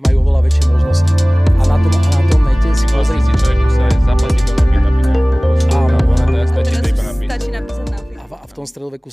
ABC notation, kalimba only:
X:1
M:4/4
L:1/16
Q:"Swing 16ths" 1/4=106
K:Dphr
V:1 name="Kalimba"
z16 | z16 | C D z C B C c z G C C C G z c C | D F z D B D d z A D F A G z G G |]